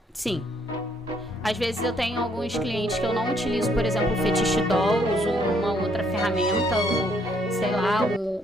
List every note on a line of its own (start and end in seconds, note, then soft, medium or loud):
0.26 1.47 B2 soft
0.26 1.44 B3 soft
0.31 1.42 D#4 soft
0.31 1.40 F#4 soft
0.36 0.65 B2 soft
0.73 1.00 D#4 soft
0.73 1.01 F#4 soft
0.73 1.00 B4 soft
1.10 1.36 D#4 soft
1.10 1.37 F#4 soft
1.10 1.36 B4 soft
1.28 2.48 F#2 soft
1.32 2.50 A#3 soft
1.37 2.53 E4 soft
1.41 3.08 F#4 soft
1.45 1.74 F#2 soft
1.81 2.09 E4 soft
1.81 2.08 F#4 soft
1.81 2.09 A#4 soft
2.17 2.46 E4 soft
2.17 2.45 F#4 soft
2.17 2.46 A#4 soft
2.37 2.45 C#3 soft
2.54 3.63 B2 soft
2.54 2.63 D#3 medium
2.54 2.85 B3 soft
2.73 3.81 F#3 soft
2.73 2.93 G#3 soft
2.91 3.08 F#3 soft
2.91 3.26 D#4 soft
2.91 3.19 F#4 soft
2.91 3.26 F#4 soft
2.91 3.19 D#5 soft
2.91 3.19 F#5 soft
3.09 3.17 A#3 medium
3.09 4.18 F#4 soft
3.28 3.47 B3 medium
3.28 4.00 D#4 soft
3.28 3.99 D#4 soft
3.28 3.55 F#4 soft
3.28 3.55 D#5 soft
3.28 3.55 F#5 soft
3.46 3.66 G#3 medium
3.46 4.53 B3 soft
3.64 4.73 B2 soft
3.64 3.73 F#3 medium
3.64 3.93 B3 soft
3.73 3.84 G#3 soft
3.82 4.73 F#3 soft
3.82 3.99 F#3 medium
4.00 4.08 E3 medium
4.00 4.35 D#4 soft
4.00 4.27 F#4 soft
4.00 4.72 F#4 medium
4.00 4.27 D#5 soft
4.00 4.27 F#5 soft
4.18 4.53 D#3 medium
4.18 4.74 F#4 soft
4.36 4.73 D#4 soft
4.36 4.63 F#4 soft
4.36 4.63 D#5 soft
4.36 4.63 F#5 medium
4.54 4.62 D#3 medium
4.54 4.73 B3 soft
4.72 5.45 E2 soft
4.72 4.80 E3 medium
4.72 5.00 E3 medium
4.72 5.07 G#4 medium
4.89 5.46 E3 soft
4.89 5.09 A#3 medium
5.07 5.25 G#3 medium
5.07 5.46 C#4 soft
5.07 5.43 E4 soft
5.07 5.34 G#4 soft
5.07 5.34 C#5 soft
5.07 5.34 E5 soft
5.26 5.45 B3 medium
5.26 5.62 G#4 soft
5.43 5.83 F2 soft
5.43 5.74 F3 soft
5.43 5.61 A#3 medium
5.43 5.80 D4 soft
5.43 5.71 F4 soft
5.43 5.71 B4 soft
5.43 5.71 D5 soft
5.62 5.70 G#3 medium
5.62 5.83 D4 soft
5.62 5.83 G#4 soft
5.81 6.54 F#2 soft
5.81 6.10 F#3 soft
5.81 6.74 F#3 medium
5.81 6.71 D#4 soft
6.00 7.09 F#3 soft
6.17 6.45 D#4 soft
6.17 6.56 D#4 soft
6.17 6.45 B4 soft
6.17 6.25 F#5 soft
6.36 6.56 B4 soft
6.36 6.54 B5 soft
6.53 6.93 F#2 soft
6.53 6.84 F#3 soft
6.53 6.81 F#4 soft
6.53 6.81 A#4 soft
6.53 6.73 A#5 soft
6.73 6.91 C#3 soft
6.73 7.28 F#4 soft
6.73 6.93 A#4 soft
6.73 6.91 C#6 soft
6.91 7.99 B2 soft
6.91 7.00 D#3 medium
6.91 7.20 B3 soft
6.91 7.25 F#4 soft
7.10 8.17 F#3 soft
7.10 7.18 G#3 soft
7.27 7.48 F#3 soft
7.27 7.55 F#4 soft
7.27 7.64 F#4 soft
7.27 7.55 B4 soft
7.27 7.55 F#5 soft
7.46 7.65 A#3 medium
7.46 8.17 B4 soft
7.64 7.81 B3 medium
7.64 7.91 F#4 soft
7.64 8.17 F#4 soft
7.64 8.00 G#4 soft
7.64 7.91 B4 soft
7.64 7.92 F#5 soft
7.82 7.90 G#3 medium
7.82 8.17 B3 soft
8.00 8.17 B2 soft
8.00 8.04 F#3 medium
8.00 8.17 B3 medium
8.00 8.17 F#4 soft
8.10 8.14 G#3 soft